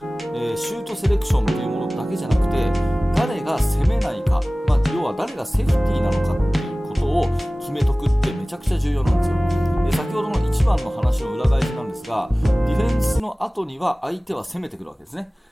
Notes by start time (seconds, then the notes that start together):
Already playing: D#3 F3 A#3 C4 F4 G#4
0.20 A#4, closed hi-hat
0.64 closed hi-hat
0.89 closed hi-hat
1.04 A4, kick, closed hi-hat
1.30 kick
1.46 E3 F#3 A3 C#4, snare, closed hi-hat
1.50 F#4
1.90 closed hi-hat
2.29 F1 D#3 F3, kick, closed hi-hat, shaker
2.33 G3 C4 F4
2.37 G#3 F4
2.74 closed hi-hat, shaker
3.01 F1
3.16 G#4, snare, closed hi-hat, shaker
3.58 G#1, closed hi-hat, shaker
3.84 C5, kick, closed hi-hat
4.01 closed hi-hat, shaker
4.27 kick
4.42 A#4, closed hi-hat, shaker
4.68 G#1, kick, shaker
4.84 G#4, snare, closed hi-hat, shaker
5.27 closed hi-hat, shaker
5.54 G1
5.67 F1 D#3 F3 C5, kick, closed hi-hat, shaker
5.71 G#3 C4 F4
6.11 closed hi-hat, shaker
6.39 G1 A#4
6.54 G#4, snare, closed hi-hat, shaker
6.95 F1 F4, closed hi-hat, shaker
7.23 closed hi-hat
7.39 closed hi-hat, shaker
7.80 G#4, kick, closed hi-hat, shaker
8.06 G#1, kick, shaker
8.22 snare, closed hi-hat, shaker
8.65 G1, closed hi-hat, shaker
9.05 F1 D#3 F#3 F4, kick, closed hi-hat, shaker
9.09 F3 C4
9.14 F4
9.50 closed hi-hat, shaker
9.76 F1
9.92 A4, snare, closed hi-hat, shaker
10.34 A1, closed hi-hat, shaker
10.60 C5, kick, closed hi-hat
10.78 closed hi-hat, shaker
11.03 kick
11.18 A#4, closed hi-hat, shaker
11.44 A1, kick, shaker
11.60 A4, snare, closed hi-hat, shaker
12.03 closed hi-hat, shaker
12.30 A1
12.43 A#1 D#3 G#3 C5, kick, closed hi-hat, shaker
12.47 A#3 C4
12.51 F4
12.88 closed hi-hat, shaker
13.15 C2 A#4, shaker